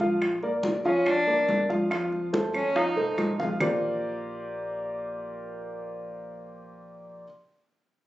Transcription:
0.00 0.79 A#1 medium
0.00 0.35 F3 medium
0.00 0.35 F4 medium
0.00 0.35 F5 medium
0.00 high bongo soft
0.00 high conga medium
0.22 high bongo medium
0.22 high conga soft
0.22 claves medium
0.43 0.77 A#3 medium
0.43 0.77 A#4 medium
0.43 0.78 D5 medium
0.43 high conga soft
0.63 high bongo medium
0.63 high conga medium
0.85 1.44 F2 medium
0.85 1.20 F3 medium
0.85 1.09 C#4 medium
0.85 1.20 F4 medium
0.85 1.20 F5 medium
0.85 high bongo soft
0.85 high conga soft
1.06 1.49 D4 medium
1.06 high bongo medium
1.06 high conga soft
1.06 claves medium
1.27 1.62 A#3 medium
1.27 1.62 A#4 medium
1.27 1.62 D5 medium
1.27 high bongo soft
1.27 high conga soft
1.48 2.48 F2 medium
1.48 high bongo soft
1.48 low bongo medium
1.48 high conga medium
1.69 1.87 F3 medium
1.69 1.87 F4 medium
1.69 1.87 F5 medium
1.69 high bongo soft
1.69 high conga medium
1.90 2.25 F3 medium
1.90 2.25 F4 medium
1.90 2.26 F5 medium
1.90 high bongo medium
1.90 high conga soft
1.90 claves medium
2.12 high conga soft
2.33 2.68 A3 medium
2.33 2.68 A4 medium
2.33 2.68 C5 medium
2.33 high bongo medium
2.33 high conga medium
2.53 2.93 F2 medium
2.53 2.78 C#4 medium
2.53 high bongo soft
2.53 high conga soft
2.53 claves medium
2.75 2.93 F3 medium
2.75 3.18 D#4 medium
2.75 2.93 F4 medium
2.75 2.93 F5 medium
2.75 high bongo medium
2.75 high conga soft
2.96 3.16 C2 medium
2.96 3.31 A3 medium
2.96 3.31 A4 medium
2.96 3.32 C5 medium
2.96 high bongo soft
2.96 high conga soft
3.18 3.55 A#1 medium
3.18 high bongo medium
3.18 high conga medium
3.18 claves medium
3.39 3.56 F3 medium
3.39 3.56 F4 medium
3.39 3.57 F5 medium
3.39 low bongo medium
3.39 high conga medium
3.60 7.24 A#1 medium
3.60 7.23 A#3 medium
3.60 7.24 F4 medium
3.60 7.24 G4 medium
3.60 7.24 A#4 medium
3.60 7.24 C5 medium
3.60 7.25 D5 medium
3.60 low bongo medium
3.60 low conga medium
3.60 claves medium

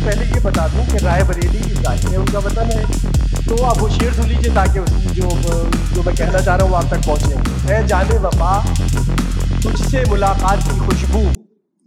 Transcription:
0.00 0.54 F1 loud
0.12 closed hi-hat medium
0.12 ride medium
0.34 kick medium
0.34 cross-stick medium
0.34 open hi-hat medium
0.55 1.31 C2 medium
0.55 snare loud
0.55 closed hi-hat medium
0.55 ride medium
0.90 closed hi-hat medium
0.98 closed hi-hat medium
0.98 ride soft
1.11 snare soft
1.20 kick loud
1.20 cross-stick medium
1.20 open hi-hat loud
1.33 closed hi-hat medium
1.42 3.13 F1 loud
1.42 kick loud
1.42 closed hi-hat medium
1.42 ride medium
1.63 closed hi-hat medium
1.76 closed hi-hat soft
1.85 closed hi-hat medium
1.85 ride soft
1.98 closed hi-hat soft
2.02 closed hi-hat medium
2.06 cross-stick medium
2.06 open hi-hat medium
2.28 snare loud
2.28 closed hi-hat medium
2.28 ride medium
2.41 closed hi-hat soft
2.50 closed hi-hat medium
2.71 closed hi-hat medium
2.71 ride soft
2.84 cross-stick medium
2.93 open hi-hat loud
3.14 3.99 F1 loud
3.14 kick loud
3.14 closed hi-hat medium
3.14 ride medium
3.36 closed hi-hat medium
3.49 closed hi-hat soft
3.58 closed hi-hat medium
3.58 ride soft
3.70 closed hi-hat medium
3.75 closed hi-hat medium
3.79 cross-stick medium
3.79 open hi-hat medium
4.01 4.76 C2 medium
4.01 snare loud
4.01 closed hi-hat medium
4.01 ride medium
4.13 closed hi-hat soft
4.22 closed hi-hat medium
4.44 closed hi-hat medium
4.44 ride soft
4.57 snare soft
4.65 kick loud
4.65 cross-stick medium
4.65 open hi-hat loud
4.87 6.58 F1 loud
4.87 kick loud
4.87 closed hi-hat medium
4.87 ride medium
5.09 closed hi-hat medium
5.21 closed hi-hat soft
5.30 closed hi-hat medium
5.30 ride soft
5.43 closed hi-hat medium
5.47 closed hi-hat medium
5.52 cross-stick medium
5.52 open hi-hat medium
5.73 snare loud
5.73 closed hi-hat medium
5.73 ride medium
5.86 closed hi-hat soft
5.95 closed hi-hat medium
6.17 closed hi-hat medium
6.17 ride soft
6.29 cross-stick medium
6.38 open hi-hat medium
6.60 7.45 F1 loud
6.60 kick loud
6.60 closed hi-hat medium
6.60 ride medium
6.81 closed hi-hat medium
6.94 closed hi-hat soft
7.03 closed hi-hat medium
7.03 ride soft
7.16 closed hi-hat soft
7.20 closed hi-hat medium
7.24 kick medium
7.24 cross-stick medium
7.24 open hi-hat medium
7.46 8.22 C2 medium
7.46 snare loud
7.46 closed hi-hat medium
7.46 ride medium
7.59 closed hi-hat soft
7.68 closed hi-hat medium
7.89 closed hi-hat medium
7.89 ride soft
8.02 snare soft
8.11 kick loud
8.11 cross-stick medium
8.11 open hi-hat medium
8.32 10.04 F1 loud
8.32 kick loud
8.32 closed hi-hat medium
8.32 ride medium
8.54 closed hi-hat soft
8.67 closed hi-hat soft
8.76 closed hi-hat medium
8.76 ride soft
8.88 closed hi-hat soft
8.93 closed hi-hat medium
8.97 cross-stick medium
8.97 open hi-hat medium
9.19 snare loud
9.19 closed hi-hat medium
9.19 ride medium
9.32 closed hi-hat soft
9.40 closed hi-hat medium
9.62 closed hi-hat medium
9.62 ride soft
9.75 cross-stick medium
9.83 open hi-hat medium
10.05 10.90 F1 loud
10.05 kick loud
10.05 closed hi-hat medium
10.05 ride medium
10.27 closed hi-hat soft
10.39 closed hi-hat soft
10.48 closed hi-hat medium
10.48 ride medium
10.61 closed hi-hat soft
10.65 closed hi-hat medium
10.70 cross-stick medium
10.70 open hi-hat medium
10.91 11.35 C2 medium
10.91 snare loud
10.91 closed hi-hat medium
10.91 ride medium
11.04 closed hi-hat soft
11.13 closed hi-hat medium

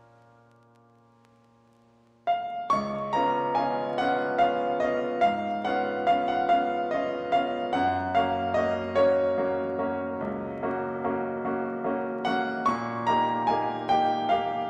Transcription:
0.00 2.65 A#2 soft
0.00 2.65 A#3 soft
0.00 2.66 C#4 soft
0.00 2.67 F4 soft
0.00 2.26 A#4 medium
2.27 2.71 F5 medium
2.70 3.13 C#2 medium
2.70 3.13 C#6 loud
3.13 3.53 B3 soft
3.13 3.53 C#4 soft
3.13 3.54 F4 medium
3.13 3.56 A#5 medium
3.55 3.95 B3 soft
3.55 3.95 C#4 soft
3.55 3.96 F4 medium
3.55 3.98 G#5 medium
3.98 4.38 B3 soft
3.98 4.38 C#4 soft
3.98 4.38 F4 medium
3.98 4.41 F#5 loud
4.38 4.79 B3 soft
4.38 4.79 C#4 soft
4.38 4.79 F4 medium
4.38 4.82 F5 loud
4.80 5.20 B3 soft
4.80 5.20 C#4 soft
4.80 5.20 F4 soft
4.80 5.23 D#5 medium
5.21 5.64 G#2 medium
5.21 5.64 F5 loud
5.64 6.04 B3 soft
5.64 6.04 C#4 soft
5.64 6.05 F4 soft
5.64 6.07 F#5 medium
6.07 6.47 B3 soft
6.07 6.47 C#4 soft
6.07 6.47 F4 medium
6.07 6.28 F5 loud
6.28 6.50 F#5 medium
6.49 6.89 B3 soft
6.49 6.89 C#4 soft
6.49 6.89 F4 soft
6.49 6.92 F5 medium
6.91 7.30 B3 soft
6.91 7.30 C#4 soft
6.91 7.30 F4 soft
6.91 7.33 D#5 medium
7.32 7.70 B3 soft
7.32 7.71 C#4 soft
7.32 7.71 F4 soft
7.32 7.74 F5 medium
7.73 8.14 F#2 medium
7.73 8.14 F#5 loud
8.15 8.52 A#3 soft
8.15 8.53 C#4 soft
8.15 8.53 F#4 medium
8.15 8.55 F5 medium
8.54 8.93 A#3 soft
8.54 8.93 C#4 soft
8.54 8.93 F#4 soft
8.54 8.96 D#5 loud
8.95 9.34 A#3 soft
8.95 9.34 C#4 medium
8.95 9.34 F#4 medium
8.95 12.26 C#5 medium
9.38 9.74 A#3 soft
9.38 9.75 C#4 soft
9.38 9.75 F#4 medium
9.79 10.16 A#3 soft
9.79 10.15 C#4 soft
9.79 10.16 F#4 soft
10.21 10.60 C#2 medium
10.63 11.00 A#3 soft
10.63 11.00 C#4 soft
10.63 11.00 F#4 soft
11.04 11.41 A#3 soft
11.04 11.41 C#4 soft
11.04 11.41 F#4 soft
11.45 11.82 A#3 soft
11.45 11.82 C#4 soft
11.45 11.82 F#4 soft
11.84 12.22 A#3 soft
11.84 12.22 C#4 soft
11.84 12.23 F#4 soft
12.25 12.64 A#3 soft
12.25 12.64 C#4 soft
12.25 12.64 F#4 soft
12.25 12.67 F#5 loud
12.66 13.07 A#2 medium
12.66 13.07 C#6 loud
13.07 13.44 A#3 soft
13.07 13.45 D#4 soft
13.07 13.45 G4 soft
13.07 13.48 A#5 loud
13.47 13.85 A#3 soft
13.47 13.86 D#4 soft
13.47 13.86 G4 soft
13.47 13.88 G#5 medium
13.89 14.27 A#3 soft
13.89 14.27 D#4 soft
13.89 14.27 G4 medium
13.89 14.30 G5 medium
14.29 14.67 A#3 soft
14.29 14.67 D#4 soft
14.29 14.68 G4 soft
14.29 14.69 F5 medium

